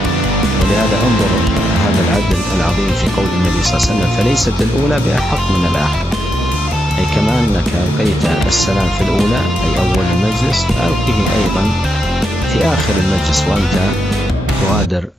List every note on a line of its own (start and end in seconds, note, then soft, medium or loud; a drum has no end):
0.00 0.40 G2 medium
0.00 0.60 G2 loud
0.00 0.41 D3 medium
0.00 0.61 D3 loud
0.00 0.42 G3 medium
0.00 0.61 G3 loud
0.00 0.41 B3 medium
0.00 0.62 B3 loud
0.00 0.41 D4 medium
0.00 0.62 D4 loud
0.04 0.21 F2 medium
0.04 0.58 D4 medium
0.04 0.58 D5 loud
0.04 kick medium
0.04 crash medium
0.24 0.39 G1 loud
0.24 crash medium
0.41 0.58 C2 loud
0.41 0.60 G2 medium
0.41 0.60 D3 medium
0.41 0.61 G3 loud
0.41 0.61 B3 loud
0.41 0.62 D4 medium
0.41 snare loud
0.41 crash medium
0.61 0.77 A1 medium
0.61 1.17 A2 medium
0.61 1.18 E3 medium
0.61 1.18 A3 loud
0.61 1.90 C4 medium
0.61 1.18 C4 loud
0.61 1.18 E4 loud
0.61 1.90 C5 loud
0.61 kick loud
0.61 crash loud
0.80 0.96 A1 loud
0.80 crash loud
0.99 1.15 A1 medium
0.99 crash medium
1.18 1.34 A1 medium
1.18 1.74 A2 medium
1.18 1.74 E3 medium
1.18 1.74 A3 medium
1.18 1.74 C4 loud
1.18 1.72 E4 medium
1.18 snare loud
1.18 crash medium
1.38 1.53 E2 loud
1.38 crash medium
1.47 kick medium
1.57 1.72 A1 loud
1.57 kick loud
1.57 crash medium
1.73 1.91 E2 loud
1.73 2.13 E3 medium
1.73 2.12 A3 medium
1.73 2.12 C4 medium
1.73 2.11 E4 medium
1.73 crash medium
1.77 2.13 A2 medium
1.94 2.10 E2 loud
1.94 snare loud
1.94 crash loud
2.13 2.29 A1 loud
2.13 2.31 E4 medium
2.13 2.32 E5 loud
2.13 snare medium
2.31 2.49 A#1 medium
2.31 2.86 D4 medium
2.31 2.90 D5 medium
2.31 kick loud
2.31 crash loud
2.31 crash medium
2.50 2.68 A#1 medium
2.50 crash medium
2.69 2.87 G1 medium
2.69 crash medium
2.88 3.06 A#1 medium
2.88 3.07 C4 medium
2.88 3.07 C5 medium
2.88 crash medium
3.06 3.25 A#1 loud
3.06 3.61 D4 medium
3.06 3.66 D5 medium
3.06 snare loud
3.06 crash medium
3.26 3.44 F2 loud
3.26 crash medium
3.45 3.62 G1 medium
3.45 crash medium
3.65 3.82 A#1 medium
3.65 4.37 F4 medium
3.65 4.38 F5 loud
3.65 crash medium
3.83 4.01 A#1 medium
3.83 kick loud
3.83 crash medium
4.02 4.20 A#1 loud
4.02 crash medium
4.21 4.39 A#1 medium
4.21 crash medium
4.40 4.58 F1 medium
4.40 crash medium
4.59 4.77 A#1 medium
4.59 snare loud
4.59 crash medium
4.77 4.95 A#1 loud
4.77 crash medium
4.97 5.15 A#1 medium
4.97 crash medium
5.17 5.34 F1 loud
5.17 5.36 G4 medium
5.17 5.39 G5 medium
5.17 crash medium
5.35 5.53 F1 medium
5.35 5.91 F4 medium
5.35 crash medium
5.39 5.94 F5 medium
5.55 5.72 F1 loud
5.55 crash medium
5.74 5.92 D2 medium
5.74 crash medium
5.93 6.11 F1 medium
5.93 5.99 E4 medium
5.93 5.99 E5 medium
5.93 crash medium
6.12 6.31 F1 medium
6.12 6.66 F4 medium
6.12 6.72 F5 loud
6.12 snare loud
6.12 crash medium
6.32 6.50 C2 loud
6.32 crash medium
6.51 6.69 D2 medium
6.51 crash medium
6.71 6.88 D2 medium
6.71 7.44 A4 medium
6.71 7.44 A5 loud
6.71 crash medium
6.90 7.07 D2 loud
6.90 crash medium
7.08 7.26 D2 medium
7.08 crash medium
7.28 7.45 D2 medium
7.28 crash medium
7.48 7.65 A1 medium
7.48 crash medium
7.66 7.84 D2 loud
7.66 snare loud
7.66 crash medium
7.86 8.02 D2 loud
7.86 crash medium
8.04 8.21 D2 medium
8.04 snare medium
8.23 8.40 D2 loud
8.23 8.42 G4 medium
8.23 8.42 G5 loud
8.23 snare medium
8.40 8.60 A#1 loud
8.40 8.56 A#2 medium
8.40 8.56 F3 medium
8.40 8.56 A#3 medium
8.40 8.57 D4 medium
8.40 8.96 F4 medium
8.40 kick loud
8.40 crash medium
8.44 9.02 F5 loud
8.62 8.79 A#1 medium
8.62 crash medium
8.80 8.98 G1 medium
8.80 crash medium
8.99 9.16 A#1 medium
8.99 9.18 E4 medium
8.99 9.20 E5 loud
8.99 crash medium
9.19 9.36 A#1 medium
9.19 9.72 F4 medium
9.19 9.78 F5 loud
9.19 snare loud
9.19 crash medium
9.37 9.55 F2 medium
9.37 crash medium
9.56 9.74 G1 medium
9.56 crash medium
9.75 9.92 A#1 medium
9.75 9.94 G4 medium
9.75 9.96 G5 loud
9.75 crash medium
9.94 10.12 A#1 medium
9.94 10.09 A#2 loud
9.94 10.09 F3 loud
9.94 10.10 A#3 loud
9.94 10.10 D4 loud
9.94 10.49 F4 medium
9.94 10.52 F5 loud
9.94 kick loud
9.94 crash medium
10.13 10.31 A#1 medium
10.13 crash medium
10.32 10.50 A#1 medium
10.32 crash medium
10.50 10.69 F1 medium
10.50 10.70 E4 medium
10.50 10.69 E5 loud
10.50 crash medium
10.69 10.87 A#1 medium
10.69 11.24 F4 medium
10.69 11.24 F5 loud
10.69 snare loud
10.69 crash medium
10.88 11.07 A#1 medium
10.88 crash medium
11.07 11.26 E1 medium
11.07 crash medium
11.25 11.45 F1 medium
11.25 11.42 F2 loud
11.25 11.42 C3 medium
11.25 11.43 F3 loud
11.25 11.43 A3 loud
11.25 11.43 C4 loud
11.25 11.45 F4 medium
11.25 11.46 F5 loud
11.25 crash loud
11.46 11.63 F1 medium
11.46 11.55 E4 medium
11.46 11.54 E5 loud
11.46 crash medium
11.54 11.82 D4 medium
11.54 11.84 D5 loud
11.65 11.82 F1 medium
11.65 crash medium
11.84 12.01 D2 medium
11.84 11.94 C4 medium
11.84 11.94 C5 medium
11.84 crash medium
11.95 12.21 C4 medium
11.95 12.24 C5 medium
12.03 12.20 F1 loud
12.03 crash medium
12.22 12.39 F1 loud
12.22 12.41 D4 medium
12.22 12.42 D5 loud
12.22 snare loud
12.22 crash medium
12.41 12.58 C2 loud
12.41 12.60 C4 medium
12.41 12.61 C5 medium
12.41 crash medium
12.60 12.77 E2 medium
12.60 12.67 E4 medium
12.60 12.66 E5 medium
12.60 crash medium
12.71 12.98 D4 medium
12.71 13.00 D5 medium
12.78 12.97 D2 medium
12.78 12.94 D3 medium
12.78 12.94 F3 medium
12.78 12.94 A3 loud
12.78 12.95 D4 loud
12.78 crash loud
12.98 13.15 D2 loud
12.98 13.53 C4 medium
12.98 13.52 C5 medium
12.98 crash medium
13.17 13.34 D2 medium
13.17 crash medium
13.36 13.53 D2 medium
13.36 crash medium
13.55 13.72 F1 medium
13.55 14.28 B3 medium
13.55 14.27 B4 medium
13.55 crash medium
13.72 13.88 G2 medium
13.72 13.89 D3 medium
13.72 13.89 G3 loud
13.72 13.89 B3 loud
13.72 13.90 D4 loud
13.72 snare loud
13.72 crash medium
13.93 14.10 G1 medium
13.93 crash medium
14.11 14.29 G1 loud
14.11 snare medium
14.30 14.48 B1 loud
14.30 floor tom loud
14.49 14.63 C2 loud
14.49 14.67 C3 medium
14.49 14.67 E3 loud
14.49 14.68 G3 loud
14.49 kick loud
14.49 crash loud
14.49 crash medium
14.69 14.83 C2 medium
14.69 14.86 C3 medium
14.69 14.86 E3 medium
14.69 crash medium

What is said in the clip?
ولهذا انظر هذا العدل العظيم في قول النبي صلى الله عليه وسلم فليست الأولى بأحق من الآخرة. أي كما أنك ألقيت السلام في الأولى أي أول المجلس فألقه أيضا في آخر المجلس وأنت تغادر